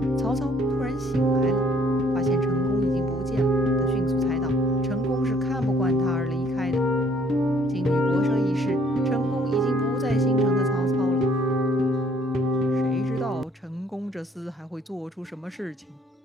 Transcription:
<<
  \new Staff \with { instrumentName = "Handpan" } { \time 4/4 \key aes \lydian \tempo 4 = 107 c'4 aes'4 c'8 aes'4 c'8 | aes'4 c'4 aes'8 c'4 g'8 | c'4 g'4 c'8 g'4 c'8 | bes'4 d'4 bes'8 d'4 g'8 |
c'4 aes'4 c'8 aes'4 c'8 | g'4 c'4 g'8 c'4 g'8 | }
  \new Staff \with { instrumentName = "Handpan" } { \clef bass \time 4/4 \key aes \lydian c2 c2 | c2 c2 | c2 c2 | c2 c2 |
c2 c2 | c2 c2 | }
>>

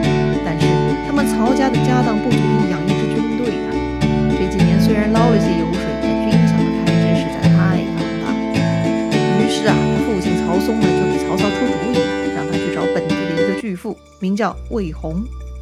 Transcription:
\new Staff \with { instrumentName = "Steel-string acoustic guitar" } { \time 4/4 \key d \mixolydian \tempo 4 = 106 <d a d' fis' a'>8 <d' fis' a'>8 <d a d' fis' a'>8 <d' fis' a'>8 <a d' fis' a'>8 <d' fis' a'>8 <d a d' fis' a'>8 <d' fis' a'>8 | <d a d' fis' a'>8 <d' fis' a'>8 <d a d' fis' a'>8 <d' fis' a'>8 <a d' fis' a'>8 <d' fis' a'>8 <d a d' fis' a'>8 <d' fis' a'>8 | <a, e a c' e' a'>8 <a c' e' a'>8 <a, e a c' e' a'>8 <a c' e' a'>8 <a c' e' a'>8 <a c' e' a'>8 <a, e a c' e' a'>8 <a c' e' a'>8 | <a, e a c' e' a'>8 <a c' e' a'>8 <a, e a c' e' a'>8 <a c' e' a'>8 <a c' e' a'>8 <a c' e' a'>8 <a, e a c' e' a'>8 <a c' e' a'>8 |
<d a d' fis' a'>8 <d' fis' a'>8 <d a d' fis' a'>8 <d' fis' a'>8 <a d' fis' a'>8 <d' fis' a'>8 <d a d' fis' a'>8 <d' fis' a'>8 | <g d' g' b'>8 <d' g' b'>8 <g d' g' b'>8 <d' g' b'>8 <g d' g' b'>8 <d' g' b'>8 <g d' g' b'>8 <d' g' b'>8 | }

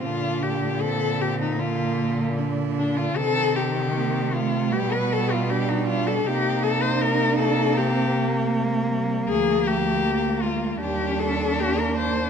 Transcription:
<<
  \new Staff \with { instrumentName = "Cello" } { \time 4/4 \key bes \major \tempo 4 = 78 f'8 g'8 a'8 g'16 ees'16 f'4 r8 d'16 f'16 | a'8 g'4 f'8 g'16 b'16 a'16 f'16 g'16 ees'16 f'16 a'16 | g'8 a'16 c''16 bes'8 a'8 g'4 r4 | aes'8 g'4 f'8 g'8 a'8 g'16 bes'16 c''8 | }
  \new Staff \with { instrumentName = "Cello" } { \time 4/4 \key bes \major d'4 c'4 bes4 d'4 | c'4 bes8 a8 b4 d'4 | ees'2 c'8 bes8 a8 g8 | f4 bes8 aes8 g4 bes4 | }
  \new Staff \with { instrumentName = "Cello" } { \clef bass \time 4/4 \key bes \major d1 | ees2 g2 | bes1~ | bes2 d'2 | }
  \new Staff \with { instrumentName = "Cello" } { \clef bass \time 4/4 \key bes \major bes,1 | c2 b,2 | c1 | d,2 ees,2 | }
>>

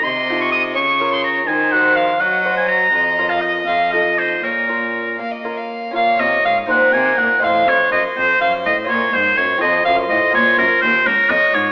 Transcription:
<<
  \new Staff \with { instrumentName = "Oboe" } { \time 6/8 \key bes \minor \tempo 4. = 83 c'''8. des'''16 ees'''8 des'''8. c'''16 bes''8 | aes''8 ges''8 f''8 ges''8. aes''16 bes''8~ | bes''8. f''16 ees''8 f''8 ees''8 c''8 | bes'4. r4. |
f''8 ees''8 f''8 ges''8 aes''8 ges''8 | f''8 des''8 ees''8 c''8 f''8 ees''8 | des''8 c''8 des''8 ees''8 f''8 ees''8 | des''8 bes'8 c''8 bes'8 ees''8 des''8 | }
  \new Staff \with { instrumentName = "Violin" } { \time 6/8 \key bes \minor ees''4. des''4. | c''4. ees''4. | ees''2. | des''4. f''16 ees''8 f''8. |
des''4. bes'4. | c''2.~ | c''4. c''4.~ | c''4. des''4. | }
  \new Staff \with { instrumentName = "Lute" } { \time 6/8 \key bes \minor r8 <ees' f' a'>4 r8 <des' f' bes'>4 | r8 <c' ges' c''>4. <c' ges' c''>4 | r8 <des' f' bes'>4 r8 <ees' f' a'>4 | r8 <des' f' bes'>4. <des' f' bes'>4 |
<des' f' bes'>4. <c' ees' c''>4. | <c' ees' c''>2. | <des' f' bes'>4. <c' f' a'>4. | <bes f' bes'>2. | }
  \new Staff \with { instrumentName = "Lute" } { \clef bass \time 6/8 \key bes \minor c4. des4. | ees4. ges4. | f,4. f,4. | bes,4. bes4. |
bes,8 c8 aes,8 bes,8 c8 bes,8 | a,8 f,8 ges,8 f,8 ges,8 a,8 | bes,8 aes,8 ges,8 f,8 ges,8 a,8 | bes,8 ges,8 ees,8 r8 f,8 aes,8 | }
  \new Staff \with { instrumentName = "Cello" } { \clef bass \time 6/8 \key bes \minor c4. des4. | ees4. ges4. | f,4. f,4. | bes,4. bes4. |
bes,8 c8 aes,8 bes,8 c8 bes,8 | a,8 f,8 ges,8 f,8 ges,8 a,8 | bes,8 aes,8 ges,8 f,8 ges,8 a,8 | bes,8 ges,8 ees,8 des,8 f,8 aes,8 | }
>>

